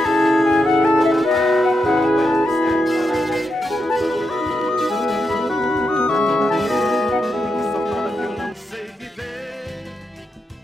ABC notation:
X:1
M:6/8
L:1/16
Q:3/8=99
K:E
V:1 name="Flute"
a4 g2 f2 a2 e2 | d4 f2 f2 g2 a2 | b6 a2 g2 f2 | g2 a2 b2 b4 d'2 |
g4 b2 b4 d'2 | c'4 a2 g4 f2 | g8- g2 z2 |]
V:2 name="Oboe"
G6 A6 | B12 | G8- G z3 | B6 d6 |
e6 f6 | e6 d6 | e6 e2 f2 g2 |]
V:3 name="Clarinet"
A6 A6 | B6 G6 | G6 B4 z2 | B G B G B G A B A B A B |
G B G B G B F D F D F D | E C E C E C D F D F D F | E G E G E G E G E G E G |]
V:4 name="French horn"
E6 E6 | F6 E6 | E6 D4 z2 | G E G E G E F D F D F D |
G, B, G, B, G, B, D B, D B, D B, | E, G, E, G, E, G, B, A, B, A, B, A, | B, G, B, G, B, G, B, G, B, G, B, G, |]
V:5 name="Bassoon" clef=bass
C,12 | B,,6 C,6 | B,,8- B,,2 z2 | E,,6 B,,6 |
E,,6 D,,6 | C,6 B,,6 | E,,8- E,,2 z2 |]